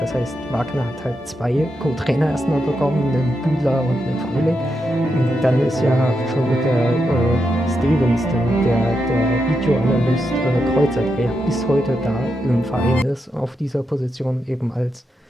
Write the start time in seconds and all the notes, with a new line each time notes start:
Already playing: A1 E4 E5
0.00 A4
0.10 D2 F3 D4 D5
0.21 A4
0.35 F4
0.47 A4
0.58 F5
0.71 A4
0.83 F4
0.96 A4
1.08 F5
1.20 A4
1.32 F4
1.44 A4
1.55 D2 F3 F4 A4
1.67 A4
1.79 A3 F4
1.91 A4
2.02 C#4 F5
2.15 A4
2.26 C#2 E4 A4
2.39 G4
2.49 E4 F4
2.62 G4
2.73 G3 E4 E5
2.85 G4
2.97 D2 F3 D4 A4
3.08 F4
3.20 D4
3.31 F4
3.43 E3 D5
3.55 F4
3.66 F3 D4 F4 A4
3.78 F4
3.88 G3 D5
4.00 F4
4.12 A3 D4
4.23 F4
4.35 A2 C3 E4
4.46 E4
4.58 D3 C4
4.70 E4
4.82 E3 C5
4.94 E4
5.04 G#2 D3 E4 B4
5.17 E4
5.27 C3 B3
5.39 E4
5.51 D3 B4
5.63 E4
5.73 A2 C3 E4 A4
5.85 E4
5.96 C4
6.07 E4
6.18 B2 C5
6.30 E4
6.41 C3 C4 E4
6.53 E4
6.64 D3 C5
6.76 E4
6.87 E3 C4
6.99 E4
7.09 F2 F3 F4
7.21 F4
7.32 A3 C4
7.44 F4
7.55 A#3 C5
7.67 F4
7.78 A#1 D4
7.90 F4
8.01 D4
8.13 F4
8.24 F3 D5
8.36 F4
8.46 A#1 G3 E4 G4
8.59 E4
8.70 A#3 C4
8.81 E4
8.92 C4 C5
9.03 E4
9.15 C4 E4
9.26 E4
9.38 D4 C5
9.50 E4
9.61 G3 C4 E4
9.73 E4
9.83 A1 A3 F4
9.96 F4
10.07 C4
10.19 F4
10.31 D4 C5
10.42 F4
10.54 A#1 C4 G4
10.67 G4
10.78 A#3 D4
10.90 G4
11.02 G3 D5
11.15 G4
11.27 C2 A3 F4 A4
11.40 F4
11.52 C4
11.64 F4
11.77 C5
11.89 F4
12.01 C2 E4 C5
12.13 E4
12.25 C4 A#4
12.38 E4
12.50 A4 C5
12.63 E4
12.74 F2 A3 C4 F4 A4 C5 A5
12.96 C4 C6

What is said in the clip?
Das heißt, Wagner hat halt zwei Co-Trainer erstmal bekommen, einen Bühler und einen Fröhling. Und dann ist ja schon unter äh, Stevens dann der, der Videoanalyst äh, Kreuzer, der ja bis heute da im Verein ist, auf dieser Position eben als